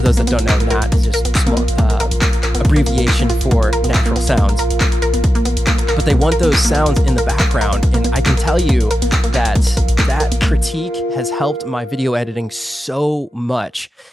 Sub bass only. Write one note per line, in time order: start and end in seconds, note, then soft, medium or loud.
0.27 0.38 A#1 medium
0.39 0.49 A#1 medium
0.70 0.81 A#1 loud
0.82 0.92 A#1 medium
1.14 1.24 A#1 medium
1.25 1.35 A#1 medium
1.57 1.68 A#1 loud
1.68 1.78 A#1 medium
2.00 2.11 A#1 loud
2.11 2.21 A#1 medium
2.43 2.54 A#1 loud
2.54 2.64 A#1 medium
2.86 2.97 A#1 loud
2.98 3.08 A#1 medium
3.30 3.40 A#1 loud
3.41 3.51 A#1 medium
3.73 3.83 A#1 loud
3.84 3.94 A#1 medium
4.16 4.27 A#1 loud
4.27 4.37 A#1 medium
4.59 4.70 A#1 loud
4.70 4.80 A#1 medium
5.02 5.13 A#1 loud
5.14 5.24 A#1 medium
5.45 5.56 A#1 loud
5.57 5.67 A#1 medium
5.89 5.99 A#1 loud
6.00 6.10 A#1 medium
6.32 6.42 A#1 loud
6.43 6.53 A#1 medium
6.75 6.86 A#1 loud
6.86 6.96 A#1 medium
7.18 7.29 A#1 loud
7.29 7.39 A#1 medium
7.61 7.72 A#1 medium
7.73 7.83 A#1 medium
8.04 8.15 A#1 loud
8.16 8.26 A#1 medium
8.47 8.58 A#1 loud
8.59 8.69 A#1 medium
8.91 9.01 A#1 medium
9.02 9.12 A#1 medium
9.34 9.45 A#1 loud
9.45 9.55 A#1 medium
9.77 9.88 A#1 loud
9.88 9.98 A#1 medium
10.20 10.31 A#1 loud
10.32 10.41 A#1 medium
10.42 10.62 A#1 loud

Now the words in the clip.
those that don't know, nat is just small um, abbreviation for natural sounds but they want those sounds in the background. And i can tell you that that critique has helped my video editing so much.